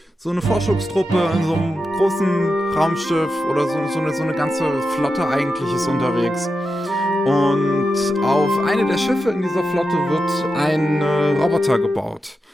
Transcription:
0.44 G1 G2 D4 F4 A#4
0.66 G2 D4 F4
1.09 G2 D4 F4 G5
1.32 G2 D4 F4
1.53 G2 D4 F4
1.75 G3 F4 D5 A#5
2.19 C6
2.38 G4 A#4 D6
2.61 G4
2.82 F4
3.04 C4 E4 C5 C6
3.68 D5 G5
3.90 C5
4.12 A#4
4.32 E4 A4 A5
4.76 C6
4.97 D4 D6
5.18 C4
5.39 E4
5.60 F3 F4 A4 C6
5.83 D4
6.04 E4
6.23 F4 C5 F5
6.45 D5
6.66 E5
6.86 G3 G4 D5 A#5
7.29 C6
7.51 F4 D6
8.14 E4 C5 C6
8.57 D6
8.78 D4 G5
8.99 C4
9.21 G4
9.42 F3 F4 C5 A5
9.85 A#5
10.06 E4 A4 C6
10.50 A5
10.72 G3 D4 A#4 G5
11.41 G4

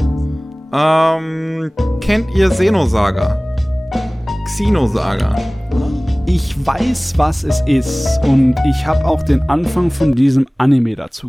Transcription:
Already playing: D2 A5
0.00 D3 A3 C4, kick, closed hi-hat
1.77 B1 A#2 D#3 C#4 B4, kick, closed hi-hat
2.14 closed hi-hat
2.35 kick
2.50 F#2 C#5, snare, closed hi-hat
2.85 kick, closed hi-hat
3.14 D5
3.21 B1 D#5, kick, closed hi-hat
3.58 kick, closed hi-hat
3.91 A#1 F#5, snare, closed hi-hat
4.27 G#1 A#5, closed hi-hat
4.65 A#1, kick, closed hi-hat
5.00 closed hi-hat
5.21 kick
5.34 A1 F5, snare, closed hi-hat
5.71 D3 A3 C4, kick, open hi-hat
6.07 G1, kick, closed hi-hat
6.28 kick
6.44 closed hi-hat
6.65 closed hi-hat
6.78 F1, snare, closed hi-hat
7.14 kick, closed hi-hat
7.50 B1 D#5, kick, closed hi-hat
7.85 D#3 A#3 C#4, closed hi-hat
8.05 E5, kick
8.21 C#2, snare, closed hi-hat
8.57 F#5, kick, closed hi-hat
8.92 D#2 D#5, kick, closed hi-hat
9.29 kick, closed hi-hat
9.50 muted fingered electric bass stroke
9.64 C#2, snare, closed hi-hat
10.00 G#1 C#5, closed hi-hat

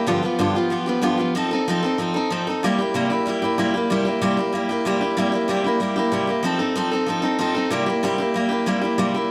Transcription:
0.07 G2 D3 F3 B3 F4 G4
0.23 F3 B3 F4 G4
0.39 G2 D3 F3 B3 F4 G4
0.55 F3 B3 F4 G4
0.70 F3 B3 F4 G4
0.86 F3 B3 F4 G4
1.02 G2 D3 F3 B3 F4 G4
1.18 F3 B3 F4 G4
1.35 F3 C4 D#4 A4
1.51 C4 D#4 A4
1.68 F3 C4 D#4 A4
1.83 C4 D#4 A4
1.98 F3 C4 D#4 A4
2.14 C4 D#4 A4
2.30 F3 C4 D#4 A4
2.47 C4 D#4 A4
2.63 C3 G3 A#3 E4 G4
2.79 A#3 E4 G4
2.94 C3 G3 A#3 E4 G4
3.10 A#3 E4 G4
3.26 G3 A#3 E4 G4
3.42 A#3 E4 G4
3.58 C3 G3 A#3 E4 G4
3.74 A#3 E4 G4
3.90 C3 G3 A#3 E4 G4
4.05 A#3 E4 G4
4.21 C3 G3 A#3 E4 G4
4.37 A#3 E4 G4
4.53 G3 A#3 E4 G4
4.69 A#3 E4 G4
4.85 C3 G3 A#3 E4 G4
5.01 A#3 E4 G4
5.17 C3 G3 A#3 E4 G4
5.32 A#3 E4 G4
5.48 C3 G3 A#3 E4 G4
5.64 A#3 E4 G4
5.80 G3 A#3 E4 G4
5.96 A#3 E4 G4
6.12 C3 G3 A#3 E4 G4
6.27 A#3 E4 G4
6.43 F3 C4 D#4 A4
6.59 C4 D#4 A4
6.76 F3 C4 D#4 A4
6.91 C4 D#4 A4
7.06 F3 C4 D#4 A4
7.22 C4 D#4 A4
7.39 F3 C4 D#4 A4
7.55 C4 D#4 A4
7.71 C3 G3 A#3 E4 G4
7.86 A#3 E4 G4
8.03 C3 G3 A#3 E4 G4
8.18 A#3 E4 G4
8.34 G3 A#3 E4 G4
8.49 A#3 E4 G4
8.66 C3 G3 A#3 E4 G4
8.81 A#3 E4 G4
8.98 C3 G3 A#3 E4 G4
9.14 A#3 E4 G4

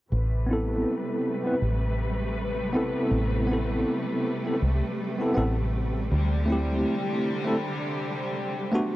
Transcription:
0.11 A1 C3 G3 A3 B4
0.47 B3 C4
0.51 E4 A4
1.44 B3 C4 E4 B4
1.62 A1
2.73 B3 C4 E4 A4
3.11 A1
3.47 B3 C4
3.51 E4 A4
4.44 B3 C4 E4 A4
4.62 C2
5.18 B3 C4 E4 A4
5.34 A1 B3 C4 E4 A4
6.11 D2 C3 D3 G3
6.46 A3 C4
6.50 E4 G4
7.44 A3 C4 E4 A4
8.72 A3 B3 D4 F#4

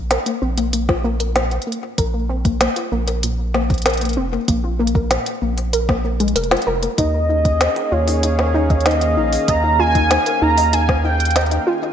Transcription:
Already playing: A#1
0.11 A#4, snare, closed hi-hat
0.26 A#3, closed hi-hat
0.42 A#1 C4
0.57 A#3, closed hi-hat
0.73 A#3, closed hi-hat
0.89 F4, kick, snare
1.04 A#3
1.20 A#4, closed hi-hat
1.36 A#2, snare, closed hi-hat
1.51 closed hi-hat
1.62 closed hi-hat
1.67 A#3
1.72 closed hi-hat
1.98 A#1 A#4, kick, closed hi-hat
2.14 A#3
2.29 C4
2.45 A#3, kick, closed hi-hat
2.61 A#3, snare, closed hi-hat
2.76 F4, closed hi-hat
2.92 A#1 A#3
3.08 A#4, closed hi-hat
3.23 A#2, closed hi-hat
3.54 A#3, snare
3.70 kick, closed hi-hat
3.74 closed hi-hat
3.78 closed hi-hat
3.82 A#4, snare, closed hi-hat
3.86 closed hi-hat
3.90 closed hi-hat
3.94 closed hi-hat
3.97 closed hi-hat
4.01 A#3, closed hi-hat
4.05 closed hi-hat
4.09 closed hi-hat
4.13 F1 C4, closed hi-hat
4.33 A#3
4.48 A#1 A#3, kick, closed hi-hat
4.64 F4
4.79 A#3
4.87 closed hi-hat
4.95 A#4, kick
5.11 A#2, snare, closed hi-hat
5.26 closed hi-hat
5.42 A#1 A#3
5.58 closed hi-hat
5.73 A#4, closed hi-hat
5.89 A#3, kick, snare
6.04 A#3
6.20 G#3, closed hi-hat
6.28 closed hi-hat
6.36 F1 A#4, closed hi-hat
6.44 closed hi-hat
6.51 F4, snare, closed hi-hat
6.57 closed hi-hat
6.62 closed hi-hat
6.67 F1 A#4
6.83 A#3, closed hi-hat
6.98 D#2 D#3 D#4 D#5, kick, closed hi-hat
7.10 C#4
7.22 A#3 G#4
7.29 D#4
7.43 F5, kick, closed hi-hat
7.61 D#5, snare, closed hi-hat
7.76 D#4, closed hi-hat
7.92 D#2 F4 C#5
8.08 D#4, open hi-hat
8.23 D#4, closed hi-hat
8.39 A#4, snare
8.54 D#4
8.70 D#5, kick, closed hi-hat
8.80 closed hi-hat
8.86 D#4 D#5, snare, closed hi-hat
8.91 closed hi-hat
9.01 closed hi-hat
9.17 A#1 D#4
9.33 open hi-hat
9.48 D#2 D#5 A#5, kick, closed hi-hat
9.64 D#4
9.79 F4 G#5
9.95 D#4, kick, closed hi-hat
10.11 D#4, snare, closed hi-hat
10.26 A#4, closed hi-hat
10.42 D#2 D#4 A#5
10.58 D#5, open hi-hat
10.73 D#4 G#5, closed hi-hat
10.89 kick, snare
11.04 D#4 G5
11.20 closed hi-hat
11.25 closed hi-hat
11.30 closed hi-hat
11.36 D#5, snare, closed hi-hat
11.41 closed hi-hat
11.46 closed hi-hat
11.51 D#4, closed hi-hat
11.67 F4
11.82 D#4

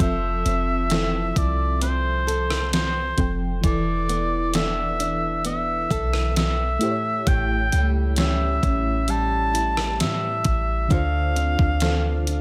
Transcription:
Already playing: F3 C4 F4
0.00 F1 F3 C4 A4 E5, kick, closed hi-hat
0.45 F1 C4, closed hi-hat
0.90 C4 E4 A4, snare, closed hi-hat
1.36 C2 E4 D5, kick, closed hi-hat
1.81 C4 C5, closed hi-hat
2.27 A4, closed hi-hat
2.50 cross-stick
2.73 C5, snare, closed hi-hat
3.17 F1 F3 C4 A4 G5, kick, closed hi-hat
3.61 E1 E3 E4 A4 D5, kick, closed hi-hat
3.67 D5
4.09 B3, closed hi-hat
4.54 B3 D4 A4 E5, snare, closed hi-hat
4.99 D4, closed hi-hat
5.45 B3 E5, closed hi-hat
5.91 B1 A4, kick, closed hi-hat
6.13 cross-stick
6.36 E5, snare, closed hi-hat
6.79 A2 A3 E4 G4, closed hi-hat
6.85 C5
6.91 C#5
7.27 A1 A2 G5, kick, closed hi-hat
7.72 C#2 G3, closed hi-hat
8.16 G3 C#4 E4 E5, snare, closed hi-hat
8.63 A1 C#4, kick, closed hi-hat
9.08 G3 A5, closed hi-hat
9.53 E4, closed hi-hat
9.77 cross-stick
10.00 A2 E5, snare, closed hi-hat
10.44 A1, kick, closed hi-hat
10.88 D2 D3 D4 F4 F5, kick, closed hi-hat
10.94 C5
11.36 C4, closed hi-hat
11.59 D2, kick
11.80 C4 F4 A4, snare, closed hi-hat
12.27 F4, closed hi-hat

